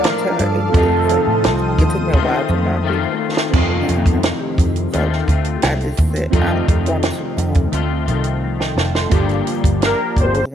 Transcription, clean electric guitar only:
0.00 0.74 F3 medium
0.00 0.78 A4 medium
0.06 0.75 D4 medium
0.72 2.13 F2 medium
0.72 2.14 C3 medium
0.72 2.13 D#3 medium
0.72 2.14 A3 medium
0.77 2.15 C4 medium
0.77 2.16 F4 medium
2.13 2.83 D#3 medium
2.13 2.84 A3 medium
2.13 2.85 C4 medium
2.13 2.86 F4 medium
2.83 3.55 D#3 medium
2.83 3.55 A3 medium
2.83 3.56 C4 medium
2.83 3.57 F4 medium
3.52 4.93 F2 medium
3.52 4.93 C3 medium
3.52 4.91 D#3 medium
3.52 4.92 A3 medium
3.57 4.93 C4 medium
3.57 4.95 F4 medium
4.92 5.28 D#3 medium
4.92 5.28 A3 medium
4.92 5.28 C4 medium
4.92 5.26 F4 medium
5.27 6.33 A3 medium
5.27 6.33 C4 medium
5.27 6.36 F4 medium
6.31 7.72 F2 medium
6.31 7.72 C3 medium
6.31 7.73 D#3 medium
6.31 7.71 A3 medium
6.35 7.72 C4 medium
6.35 7.74 F4 medium
7.72 8.07 A3 medium
7.72 8.06 C4 medium
7.72 8.05 F4 medium
8.06 9.12 D#3 medium
8.06 9.12 A3 soft
8.06 9.12 C4 medium
8.06 9.13 F4 medium
9.11 9.81 G2 medium
9.11 9.82 D3 medium
9.11 9.81 F3 medium
9.11 9.82 A#3 medium
9.11 9.82 D4 medium
9.11 9.84 G4 medium
9.81 10.46 F3 medium
9.81 10.46 A#3 medium
9.81 10.46 D4 medium
9.81 10.46 G4 medium

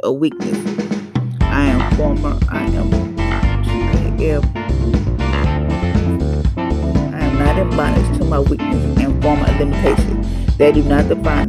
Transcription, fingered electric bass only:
1.41 1.80 F1 medium
1.80 1.89 G1 medium
1.92 2.18 G1 medium
2.18 2.37 F1 medium
2.67 2.87 F1 medium
2.92 3.02 F2 medium
3.18 3.31 F1 medium
3.31 3.40 F#1 medium
3.43 3.72 G1 medium
3.81 3.91 F1 medium
3.94 4.13 G1 medium
4.18 4.38 A#1 medium
4.69 4.89 C2 medium
5.07 5.16 A#1 medium
5.20 5.33 C2 medium
5.33 5.42 C#2 medium
5.44 5.74 D2 medium
5.82 5.92 F2 medium
5.95 6.14 F2 medium
6.20 6.40 D2 medium
6.70 6.90 D2 loud
6.95 7.05 D3 loud
7.21 7.31 A#1 medium
7.34 7.43 A1 medium
7.46 7.75 A#1 medium
7.84 7.94 A1 medium
7.97 8.16 A#1 loud
8.22 8.41 C2 medium
8.72 8.92 D2 medium
9.10 9.20 C2 medium
9.23 9.33 D#1 medium
9.35 9.45 E1 medium
9.48 9.86 F1 medium
9.86 9.96 G1 medium
9.98 10.24 G1 medium
10.24 10.43 F1 medium
10.74 10.94 F1 medium
10.99 11.09 F2 medium
11.25 11.37 F1 medium
11.37 11.44 F#1 medium

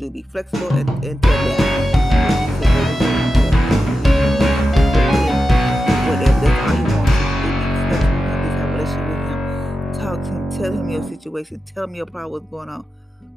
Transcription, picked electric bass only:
1.24 1.47 F#1 medium
1.59 1.70 F#1 medium
1.78 1.89 F#1 medium
1.94 2.05 F#1 medium
2.12 2.23 D#2 medium
2.29 2.40 F#1 medium
2.47 2.59 F#1 medium
2.65 2.88 E1 medium
3.00 3.11 B1 medium
3.17 3.29 B1 medium
3.35 3.58 E1 loud
3.69 3.81 G#1 medium
3.87 3.98 B1 medium
4.06 4.29 C#2 medium
4.40 4.52 C#2 medium
4.58 4.70 C#2 medium
4.76 4.88 C#2 medium
4.95 5.07 B2 medium
5.12 5.24 C#2 medium
5.32 5.44 C#2 medium
5.50 5.75 B1 loud
5.89 6.01 F#1 medium
6.08 6.21 F#2 medium
6.26 6.52 B1 medium
6.69 6.81 D#2 medium
6.88 7.01 G#1 medium
7.07 11.00 F#1 medium

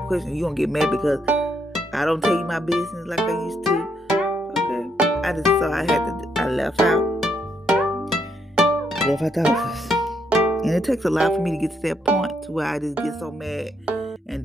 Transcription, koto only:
0.00 1.65 A#4 medium
0.00 0.29 G5 medium
0.81 2.04 D5 medium
1.75 2.04 E5 medium
2.04 2.25 D5 medium
2.25 2.71 D5 medium
2.72 4.32 D5 medium
3.18 3.29 A4 medium
3.29 3.72 A#4 medium
3.66 4.62 A4 medium
4.10 5.45 G4 medium
4.56 4.80 A#4 medium
4.80 5.02 A4 medium
5.02 5.94 A4 medium
5.45 6.78 G4 medium
5.88 6.42 A#4 medium
6.36 8.26 A4 medium
6.79 8.83 G4 medium
7.23 7.68 D5 medium
7.69 8.58 D5 medium
8.12 9.00 E5 loud
8.59 8.86 D5 loud
8.86 9.46 A#4 loud
8.91 10.12 A#5 soft
8.95 10.32 G5 medium
8.95 9.97 A5 soft
9.01 10.50 E5 loud
9.46 11.06 D5 medium
9.91 11.74 A#4 medium
10.35 14.16 G4 medium

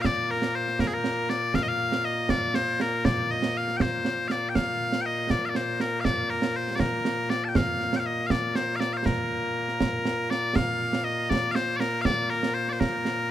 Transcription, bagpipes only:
0.00 13.30 A#2 medium
0.00 13.30 A#3 medium
0.00 0.06 F5 loud
0.06 0.31 D5 loud
0.31 0.55 A#4 medium
0.55 0.80 C5 medium
0.80 0.87 A#4 medium
0.87 0.94 G#4 medium
0.94 1.30 A#4 medium
1.30 1.55 D5 loud
1.55 1.63 F5 loud
1.63 1.68 D#5 loud
1.68 2.05 F5 loud
2.05 2.30 D#5 medium
2.30 2.55 D5 loud
2.55 2.81 C5 medium
2.81 3.05 A#4 medium
3.05 3.31 D5 loud
3.31 3.57 D#5 medium
3.57 3.77 F5 loud
3.77 3.81 G5 medium
3.81 4.28 C5 medium
4.28 4.49 D5 medium
4.28 4.31 F5 medium
4.49 4.55 G5 medium
4.55 5.01 F5 loud
5.01 5.06 G5 medium
5.06 5.31 D#5 medium
5.31 5.45 D5 medium
5.45 5.56 D5 medium
5.45 5.49 F5 medium
5.56 5.81 C5 medium
5.81 6.00 A#4 medium
6.00 6.05 F5 loud
6.05 6.30 D5 loud
6.30 6.56 A#4 medium
6.56 6.76 C5 medium
6.76 6.80 D5 medium
6.80 7.30 A#4 medium
7.30 7.44 D5 medium
7.44 7.56 G5 medium
7.44 7.48 A5 medium
7.56 7.96 F5 loud
7.96 8.06 F5 medium
7.96 7.99 G5 medium
8.06 8.26 D#5 medium
8.26 8.31 F5 medium
8.31 8.56 D5 medium
8.56 8.76 C5 medium
8.76 8.80 F5 medium
8.80 8.93 D5 medium
8.93 9.06 C5 medium
8.93 8.97 F5 medium
9.06 10.30 A#4 medium
10.30 10.56 D5 loud
10.56 11.04 F5 loud
11.04 11.30 D#5 medium
11.30 11.51 D5 loud
11.51 11.77 C5 medium
11.51 11.55 F5 medium
11.77 12.01 A#4 loud
11.77 11.80 D5 loud
12.01 12.30 D5 loud
12.01 12.05 F5 loud
12.30 12.54 A#4 medium
12.54 12.69 C5 medium
12.69 12.80 C5 medium
12.69 12.73 D5 medium
12.80 13.30 A#4 medium

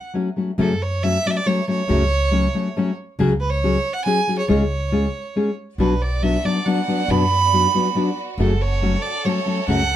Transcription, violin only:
0.00 0.11 F#5 medium
0.61 0.84 A4 medium
0.82 1.04 C#5 medium
1.03 1.28 E5 loud
1.27 1.32 D5 medium
1.27 1.38 E5 medium
1.37 1.48 D5 loud
1.47 1.68 C#5 medium
1.69 2.94 C#5 loud
3.40 3.52 B4 medium
3.50 3.95 C#5 medium
3.93 4.04 F#5 loud
4.04 4.35 G#5 medium
4.39 4.48 C#5 medium
4.50 5.54 C#5 medium
5.80 6.03 B4 medium
6.02 6.25 D5 medium
6.23 6.47 E5 medium
6.45 6.67 D5 medium
6.66 7.13 F#5 medium
7.11 8.18 B5 loud
8.41 8.63 A4 medium
8.62 9.04 C#5 medium
9.02 9.27 D5 medium
9.25 9.68 C#5 medium
9.68 9.95 F#5 medium

